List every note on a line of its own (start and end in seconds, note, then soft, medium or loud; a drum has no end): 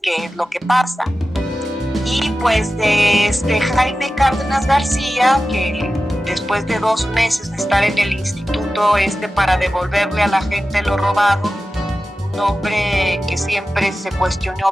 0.18 snare medium
0.62 high tom medium
1.06 floor tom medium
1.21 floor tom medium
1.35 1.47 A1 loud
1.35 2.21 G3 medium
1.35 3.40 G3 medium
1.35 3.40 B3 medium
1.35 2.21 C4 medium
1.35 2.21 D4 medium
1.35 3.40 E4 medium
1.35 2.21 B4 medium
1.35 3.40 B4 medium
1.35 kick loud
1.35 crash medium
1.35 muted conga soft
1.50 closed hi-hat soft
1.50 muted conga soft
1.65 closed hi-hat medium
1.80 1.91 C2 medium
1.80 closed hi-hat soft
1.95 2.17 C2 medium
1.95 snare loud
1.95 muted conga soft
2.10 closed hi-hat soft
2.10 muted conga soft
2.10 high conga medium
2.24 2.48 D2 medium
2.24 closed hi-hat medium
2.24 low conga medium
2.39 closed hi-hat soft
2.39 high conga medium
2.54 2.77 A1 medium
2.54 kick medium
2.54 closed hi-hat medium
2.69 closed hi-hat soft
2.69 muted conga soft
2.83 3.06 A1 loud
2.83 3.26 G3 medium
2.83 3.27 C4 medium
2.83 3.27 D4 medium
2.83 3.27 B4 medium
2.83 closed hi-hat medium
2.83 high conga medium
2.98 closed hi-hat medium
2.98 high conga medium
3.12 3.24 A2 medium
3.12 snare loud
3.12 muted conga soft
3.28 kick medium
3.28 muted conga soft
3.28 high conga medium
3.42 3.54 E2 medium
3.42 3.64 G3 medium
3.42 3.64 C4 medium
3.42 3.65 D4 medium
3.42 3.65 B4 medium
3.42 open hi-hat medium
3.57 3.69 A1 medium
3.57 closed hi-hat medium
3.57 low conga medium
3.72 3.84 D2 loud
3.72 4.58 F#3 medium
3.72 5.77 A3 medium
3.72 5.77 D4 medium
3.72 4.59 D4 medium
3.72 4.59 D#4 medium
3.72 5.76 F#4 medium
3.72 4.59 C5 medium
3.72 5.77 D5 medium
3.72 kick medium
3.72 closed hi-hat medium
3.72 muted conga soft
3.88 closed hi-hat soft
3.88 muted conga soft
4.03 closed hi-hat medium
4.17 4.29 D#2 medium
4.17 kick medium
4.17 closed hi-hat soft
4.32 4.54 D2 medium
4.32 snare loud
4.32 muted conga soft
4.47 closed hi-hat soft
4.47 high conga medium
4.61 4.84 D#2 medium
4.61 kick medium
4.61 closed hi-hat medium
4.61 low conga medium
4.75 closed hi-hat soft
4.75 high conga medium
4.91 5.14 D3 medium
4.91 kick loud
4.91 closed hi-hat medium
4.91 muted conga soft
5.05 closed hi-hat soft
5.05 muted conga soft
5.21 5.64 F#3 medium
5.21 5.64 D4 medium
5.21 5.65 D#4 medium
5.21 5.65 C5 medium
5.21 closed hi-hat medium
5.21 high conga medium
5.35 5.46 D2 medium
5.35 snare soft
5.35 closed hi-hat medium
5.35 high conga medium
5.50 5.73 D2 medium
5.50 snare medium
5.50 muted conga soft
5.65 high conga medium
5.80 6.03 B1 medium
5.80 6.02 F#3 medium
5.80 6.02 D4 medium
5.80 6.02 D#4 medium
5.80 6.02 C5 medium
5.80 mid tom medium
5.94 floor tom medium
5.94 low conga medium
6.09 6.32 A1 medium
6.09 6.95 G3 medium
6.09 6.96 C4 medium
6.09 6.96 D4 medium
6.09 6.96 B4 medium
6.09 kick medium
6.09 closed hi-hat medium
6.24 6.34 G3 medium
6.24 6.35 C4 medium
6.24 6.34 E4 medium
6.24 6.35 C5 medium
6.24 closed hi-hat soft
6.39 snare soft
6.39 closed hi-hat medium
6.54 6.77 A1 medium
6.54 closed hi-hat soft
6.69 6.83 G3 medium
6.69 6.83 B3 medium
6.69 6.83 E4 medium
6.69 6.83 B4 medium
6.69 snare loud
6.85 closed hi-hat medium
6.99 7.22 B1 medium
6.99 7.18 G3 medium
6.99 7.18 B3 medium
6.99 7.18 E4 medium
6.99 7.18 B4 medium
6.99 kick medium
6.99 closed hi-hat medium
7.14 kick medium
7.14 closed hi-hat soft
7.29 closed hi-hat medium
7.43 7.55 A1 medium
7.43 closed hi-hat soft
7.58 8.22 G3 medium
7.58 8.22 C4 medium
7.58 8.23 D4 medium
7.58 8.23 D5 medium
7.58 snare soft
7.58 closed hi-hat medium
7.73 7.84 B1 medium
7.73 kick medium
7.73 snare soft
7.73 closed hi-hat medium
7.88 snare loud
8.02 8.14 C2 medium
8.02 closed hi-hat soft
8.18 8.29 G1 medium
8.18 closed hi-hat medium
8.32 8.44 A1 medium
8.32 closed hi-hat medium
8.47 8.70 D2 medium
8.47 9.33 F#3 medium
8.47 9.33 D4 medium
8.47 9.34 D#4 medium
8.47 9.34 C5 medium
8.47 kick medium
8.47 closed hi-hat medium
8.62 8.72 F#3 medium
8.62 8.72 A3 medium
8.62 8.72 D#4 medium
8.62 8.72 A4 medium
8.62 closed hi-hat soft
8.77 snare soft
8.77 closed hi-hat medium
8.92 9.04 D2 medium
8.92 closed hi-hat soft
9.07 9.20 F#3 medium
9.07 9.20 A3 medium
9.07 9.20 D#4 medium
9.07 9.20 A4 medium
9.07 snare loud
9.22 closed hi-hat medium
9.36 9.59 C2 medium
9.36 9.74 F#3 medium
9.36 9.74 A3 medium
9.36 9.74 D#4 medium
9.36 9.74 A4 medium
9.36 kick medium
9.36 closed hi-hat medium
9.51 kick medium
9.51 closed hi-hat soft
9.66 kick medium
9.66 closed hi-hat medium
9.81 9.93 C2 medium
9.81 closed hi-hat soft
9.95 10.60 F#3 medium
9.95 10.60 D4 medium
9.95 10.60 D#4 medium
9.95 10.60 D#5 medium
9.95 closed hi-hat medium
10.11 10.23 D#2 medium
10.11 closed hi-hat medium
10.26 snare loud
10.40 10.52 D2 medium
10.40 kick medium
10.40 closed hi-hat soft
10.55 10.66 C2 medium
10.55 closed hi-hat medium
10.69 10.81 D2 medium
10.69 closed hi-hat medium
10.85 11.08 G1 medium
10.85 11.70 G3 medium
10.85 11.70 D4 medium
10.85 11.71 F#4 medium
10.85 11.71 B4 medium
10.85 kick medium
10.85 closed hi-hat medium
11.00 11.10 D3 medium
11.00 11.10 F#3 medium
11.00 11.10 B3 medium
11.00 11.10 F#4 medium
11.00 closed hi-hat soft
11.14 snare soft
11.14 closed hi-hat medium
11.29 11.41 G1 medium
11.29 closed hi-hat soft
11.44 11.57 D3 medium
11.44 11.57 F#3 medium
11.44 11.57 B3 medium
11.44 11.57 F#4 medium
11.44 snare medium
11.59 closed hi-hat medium
11.74 11.97 A1 medium
11.74 11.94 D3 medium
11.74 11.94 F#3 medium
11.74 11.94 B3 medium
11.74 11.94 F#4 medium
11.74 kick medium
11.74 closed hi-hat medium
11.89 kick medium
11.89 closed hi-hat soft
12.04 closed hi-hat medium
12.18 12.29 G1 medium
12.18 closed hi-hat soft
12.33 12.91 G3 medium
12.33 12.91 D4 medium
12.33 12.92 F#4 medium
12.33 12.93 B4 medium
12.33 snare soft
12.33 closed hi-hat medium
12.48 12.60 A1 medium
12.48 kick medium
12.48 closed hi-hat soft
12.63 snare medium
12.77 12.89 B1 medium
12.77 closed hi-hat soft
12.92 13.04 E1 medium
12.92 13.88 G3 medium
12.92 13.88 D4 medium
12.92 13.88 F#4 medium
12.92 12.99 G#4 medium
12.92 kick medium
12.92 closed hi-hat medium
13.00 13.91 A4 medium
13.07 13.19 B1 medium
13.07 closed hi-hat soft
13.22 13.44 E1 medium
13.22 closed hi-hat medium
13.37 13.47 D3 medium
13.37 13.47 G3 medium
13.37 13.47 B3 medium
13.37 13.47 G4 medium
13.37 closed hi-hat soft
13.51 snare soft
13.51 closed hi-hat medium
13.67 13.78 E1 medium
13.67 closed hi-hat soft
13.81 13.95 D3 medium
13.81 13.95 G3 medium
13.81 13.95 B3 medium
13.81 13.95 G4 medium
13.81 snare medium
13.96 closed hi-hat medium
14.11 14.34 E1 medium
14.11 14.30 F#3 medium
14.11 14.30 A3 medium
14.11 14.30 D4 medium
14.11 14.30 A4 medium
14.11 kick medium
14.11 closed hi-hat medium
14.26 kick medium
14.26 closed hi-hat soft
14.41 kick medium
14.41 closed hi-hat medium
14.55 14.62 G1 medium
14.55 closed hi-hat soft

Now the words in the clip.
qué es lo que pasa. Y pues de este Jaime Cárdenas García, que después de dos meses de estar en el instituto este para devolverle a la gente lo robado, un hombre que siempre se cuestionó